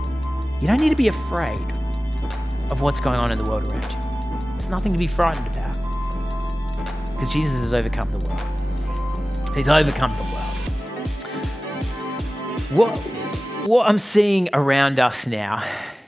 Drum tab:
HH |x---x---x---xx--x---x---x---x---|x---x---x---xx--x---x---x---x---|x---x---x---xx--x---x---x---x---|x---x---x---xx--x---x---x---x---|
CP |----------------x---------------|----------------x---------------|----------------x---------------|----------------x---------------|
SD |--------------------------------|--------------------------------|--------------------------------|--------------------------------|
BD |--------------------------------|--------------------------------|--------------------------------|--------------------------------|

HH |x---x---x---xx--x---x---x---x---|x---x---x---xx--x---x---x---x---|x---x---x---xx--x---x---x---x---|x---x---x---xx--x---x---x---o---|
CP |----------------x---------------|----------------x---------------|----------------x---------------|--------------------------------|
SD |--------------------------------|--------------------------------|--------------------------------|o-------o-------o-------o-------|
BD |--------------------------------|--------------------------------|--------------------------------|o-------o-------o-------o-------|

HH |x---x---x---xx--x---x---x---o---|
CP |--------------------------------|
SD |o-------o-------o-------o-------|
BD |o-------o-------o-------o-------|